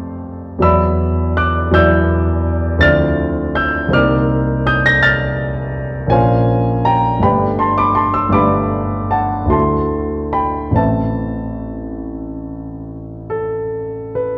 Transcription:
0.00 0.57 F2 medium
0.00 0.58 G3 soft
0.00 0.58 A3 soft
0.00 0.59 C4 soft
0.00 0.59 C5 soft
0.00 0.66 F5 medium
0.00 0.60 G5 soft
0.00 0.66 A5 medium
0.00 0.63 C6 soft
0.00 0.65 C7 soft
0.59 1.69 E2 soft
0.59 1.69 F#3 soft
0.59 1.70 B3 soft
0.59 1.70 E4 soft
0.59 1.70 D5 soft
0.59 1.37 E6 medium
0.63 1.34 B5 medium
1.37 1.72 D6 medium
1.37 1.74 F#6 medium
1.71 2.78 E2 medium
1.71 2.78 F#3 soft
1.71 2.79 B3 soft
1.71 2.79 E4 soft
1.71 2.80 D5 soft
1.71 2.79 E6 medium
1.71 2.83 G6 medium
2.78 3.87 D2 soft
2.78 3.88 F3 soft
2.78 3.88 C4 soft
2.78 3.89 E4 soft
2.78 3.89 D5 soft
2.78 3.55 A6 loud
2.82 3.52 F6 medium
3.55 3.91 E6 medium
3.55 3.93 G6 loud
3.89 6.08 C2 medium
3.89 6.06 A#3 soft
3.89 6.09 C4 soft
3.89 6.10 D#4 soft
3.93 6.10 D5 soft
3.93 4.64 D6 medium
3.93 4.68 F6 medium
4.67 4.84 D#6 medium
4.67 4.85 G6 medium
4.86 5.03 G6 medium
4.86 5.04 A#6 loud
5.03 6.09 F6 medium
5.03 6.13 A6 loud
6.07 7.17 A#1 soft
6.07 7.17 A#3 soft
6.07 7.18 C#4 soft
6.07 7.18 F4 soft
6.07 6.85 G#5 medium
6.11 7.19 C5 soft
6.11 6.82 F5 medium
6.85 7.21 G5 medium
6.85 7.23 A#5 medium
7.19 8.28 G1 soft
7.19 8.30 A3 soft
7.19 8.30 D4 soft
7.19 8.31 G4 soft
7.19 7.58 G5 medium
7.19 7.60 B5 medium
7.24 8.32 B4 soft
7.59 7.77 A5 medium
7.59 7.78 C6 medium
7.78 7.96 B5 medium
7.78 7.97 D6 medium
7.95 8.14 A5 medium
7.95 8.13 C6 medium
8.14 8.33 C6 medium
8.14 8.34 E6 medium
8.29 9.47 G1 medium
8.29 9.45 A3 soft
8.29 9.48 D4 soft
8.29 9.48 G4 soft
8.29 9.12 D6 medium
8.33 9.49 B4 soft
8.33 9.09 B5 medium
9.11 9.50 F#5 soft
9.11 9.49 A5 medium
9.45 10.70 D2 soft
9.45 10.70 A3 soft
9.45 10.71 E4 soft
9.49 10.72 F#4 soft
9.49 10.72 A4 soft
9.49 10.30 A5 medium
9.49 10.34 C6 medium
10.33 10.74 G5 soft
10.33 10.76 B5 medium
10.71 14.38 A1 soft
10.71 14.38 A3 soft
10.71 14.38 C4 soft
10.71 14.38 E4 soft
10.76 14.14 B4 soft
10.76 14.11 E5 soft
10.76 14.15 A5 medium
13.30 14.15 A4 medium
14.15 14.38 B4 medium

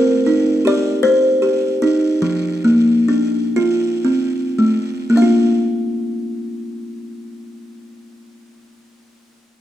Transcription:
0.00 1.42 C4 medium
0.00 0.68 A#4 medium
0.26 1.81 D#4 medium
0.65 1.41 G4 medium
0.65 1.05 D5 medium
1.03 2.22 C5 medium
1.42 2.22 G4 medium
1.82 2.23 D#4 medium
2.22 3.56 F3 medium
2.64 3.56 A#3 medium
3.08 3.56 D4 medium
3.56 5.17 F4 medium
4.05 5.16 C4 medium
4.58 5.16 A3 medium
5.10 8.13 A#3 medium
5.16 8.19 D4 medium
5.16 8.21 F5 medium
5.22 8.25 F4 medium

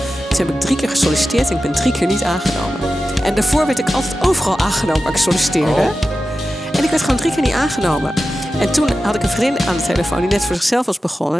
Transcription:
0.00 0.21 C2 loud
0.00 2.78 G#3 medium
0.00 0.29 A#3 medium
0.00 5.99 C#4 medium
0.00 0.27 F4 medium
0.00 5.99 G#4 medium
0.00 1.06 C#5 loud
0.30 0.83 C#2 loud
0.30 1.35 C#3 medium
0.30 2.77 F4 medium
0.30 2.77 G#4 medium
0.30 2.78 C#5 medium
0.30 kick loud
0.30 closed hi-hat medium
0.67 closed hi-hat medium
1.02 1.28 C#2 loud
1.02 1.39 D#5 medium
1.02 snare loud
1.02 closed hi-hat medium
1.02 tambourine medium
1.38 1.64 C#2 loud
1.38 2.78 F5 loud
1.38 kick medium
1.38 closed hi-hat medium
1.74 2.00 C#2 loud
1.74 closed hi-hat medium
2.10 2.36 C#2 medium
2.10 closed hi-hat medium
2.45 2.71 G#1 loud
2.45 snare loud
2.45 closed hi-hat medium
2.45 tambourine medium
2.81 3.58 F#1 loud
2.81 5.99 F#3 medium
2.81 6.00 A#3 medium
2.81 5.63 C#4 medium
2.81 5.63 F#4 medium
2.81 5.63 A#4 medium
2.81 5.64 C#5 medium
2.81 3.15 F5 loud
2.81 open hi-hat medium
3.17 4.27 F#5 loud
3.17 kick loud
3.17 closed hi-hat medium
3.53 kick medium
3.53 closed hi-hat medium
3.88 4.14 F#1 loud
3.88 snare loud
3.88 closed hi-hat medium
3.88 tambourine medium
4.24 4.50 F#1 loud
4.24 4.61 A#5 loud
4.24 kick loud
4.24 closed hi-hat medium
4.59 4.85 F#1 loud
4.59 5.34 A#5 loud
4.59 kick loud
4.59 closed hi-hat medium
4.95 5.21 F#1 loud
4.95 kick medium
4.95 closed hi-hat medium
5.31 5.57 F#1 loud
5.31 5.69 F#5 loud
5.31 snare loud
5.31 closed hi-hat medium
5.31 tambourine medium
5.66 5.93 G1 medium
5.66 6.76 D#5 loud
5.66 open hi-hat medium
6.02 6.54 G#1 loud
6.02 7.06 G#2 medium
6.02 8.85 D#3 medium
6.02 10.55 G#3 medium
6.02 8.86 C4 medium
6.02 8.84 D#4 medium
6.02 8.84 G4 medium
6.02 8.85 G#4 medium
6.02 6.10 A#4 medium
6.02 8.86 G5 medium
6.02 kick loud
6.02 closed hi-hat medium
6.11 8.88 C5 medium
6.39 closed hi-hat medium
6.74 7.00 G#1 medium
6.74 7.12 F5 loud
6.74 snare loud
6.74 closed hi-hat medium
6.74 tambourine medium
6.92 closed hi-hat medium
7.09 7.35 G#1 loud
7.09 8.55 G5 loud
7.09 kick medium
7.09 closed hi-hat medium
7.45 7.71 G#1 loud
7.45 kick loud
7.45 closed hi-hat medium
7.81 8.07 G#1 loud
7.81 closed hi-hat medium
8.17 8.43 F1 loud
8.17 8.31 D#3 medium
8.17 8.31 C4 medium
8.17 8.31 G4 medium
8.17 snare loud
8.17 closed hi-hat medium
8.17 tambourine medium
8.52 8.79 A1 loud
8.52 8.83 D#3 loud
8.52 8.83 C4 loud
8.52 8.83 G4 loud
8.52 8.90 D#5 loud
8.52 open hi-hat medium
8.88 9.40 A#1 loud
8.88 9.92 A#2 medium
8.88 10.55 A#3 medium
8.88 10.55 C#4 medium
8.88 10.55 F4 medium
8.88 10.55 G#4 medium
8.88 10.55 A#4 medium
8.88 10.55 C#5 medium
8.88 9.98 F5 loud
8.88 kick loud
8.88 closed hi-hat medium
9.24 kick medium
9.24 closed hi-hat medium
9.60 9.86 A#1 loud
9.60 snare loud
9.60 closed hi-hat medium
9.60 tambourine medium
9.95 10.21 A#1 loud
9.95 10.31 G#5 loud
9.95 kick medium
9.95 closed hi-hat medium
10.31 10.55 A#1 loud
10.31 10.55 G#5 loud
10.31 kick loud
10.31 closed hi-hat medium

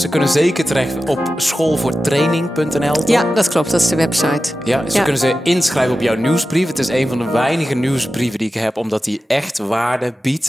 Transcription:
0.15 0.31 F3 medium
0.15 0.32 C4 medium
0.15 0.33 G#4 medium
0.15 0.32 C5 medium
0.66 1.08 C2 medium
1.16 1.33 F3 medium
1.16 1.32 C4 medium
1.16 1.33 G#4 medium
1.16 1.32 C5 medium
1.66 2.08 A#1 medium
2.16 2.33 F3 medium
2.16 2.33 A#3 medium
2.16 2.32 A#4 medium
2.16 2.33 D5 medium
2.67 3.09 F1 medium
3.16 3.32 F3 medium
3.16 3.33 A#3 medium
3.16 3.33 A#4 medium
3.16 3.34 D5 medium
3.67 4.10 A#1 medium
4.18 4.35 D#3 medium
4.18 4.34 C4 medium
4.18 4.34 G4 medium
4.18 4.35 D#5 medium
4.68 5.10 A1 medium
5.19 5.36 C3 medium
5.19 5.35 C4 medium
5.19 5.36 F4 medium
5.19 5.37 F5 medium
5.71 6.14 G1 medium
6.22 6.38 D#3 medium
6.22 6.39 A#3 medium
6.22 6.39 A#4 medium
6.22 6.39 D#5 medium
6.74 7.17 G1 medium
7.25 7.42 D#3 medium
7.25 7.43 A#3 medium
7.25 7.41 A#4 soft
7.25 7.42 D#5 medium
7.79 8.24 F1 medium

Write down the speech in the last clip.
Ze kunnen zeker terecht op schoolvoortraining.nl? Ja, dat klopt. Dat is de website. Ja, ze Ja. kunnen ze inschrijven op jouw nieuwsbrief. Het is een van de weinige nieuwsbrieven die ik heb, omdat die echt waarde biedt.